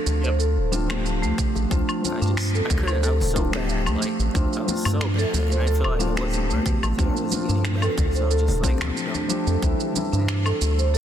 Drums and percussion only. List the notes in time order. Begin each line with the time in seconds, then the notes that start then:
0.06 high bongo, high conga, shaker
0.23 high bongo, shaker
0.40 shaker
0.72 high conga, shaker
0.90 finger snap, high bongo, low woodblock, shaker
1.06 shaker
1.23 shaker
1.38 kick, high conga, low conga, shaker
1.55 high bongo, shaker
1.71 kick, shaker
1.89 low woodblock, shaker
2.04 high conga, shaker
2.22 shaker
2.37 finger snap, shaker
2.55 shaker
2.70 kick, high bongo, high conga, low conga, shaker
2.88 low woodblock, shaker
3.03 shaker
3.21 low conga
3.36 kick, shaker
3.53 finger snap, high conga, shaker
3.69 shaker
3.86 high conga, low woodblock, shaker
4.02 high conga, shaker
4.20 shaker
4.35 kick, shaker
4.53 high bongo, shaker
4.68 high conga, shaker
4.85 low woodblock, shaker
5.01 finger snap, shaker
5.19 shaker
5.34 high bongo, high conga, shaker
5.52 high bongo, shaker
5.67 shaker
5.84 low woodblock
5.99 high conga, shaker
6.17 finger snap, high bongo, shaker
6.33 shaker
6.50 shaker
6.66 kick, high conga, low conga, shaker
6.83 high bongo, low woodblock, shaker
6.99 kick, shaker
7.17 shaker
7.32 high conga, shaker
7.49 shaker
7.65 finger snap, shaker
7.82 low woodblock, shaker
7.98 kick, high bongo, high conga, low conga, shaker
8.16 high bongo, shaker
8.31 shaker
8.48 low conga
8.64 kick, shaker
8.81 finger snap, high conga, low woodblock, shaker
8.97 shaker
9.14 high conga, shaker
9.30 high conga, shaker
9.47 shaker
9.63 kick, shaker
9.80 high bongo, shaker
9.96 high conga, shaker
10.13 shaker
10.28 finger snap, shaker
10.46 low woodblock, shaker
10.61 high bongo, high conga, shaker
10.79 high bongo, shaker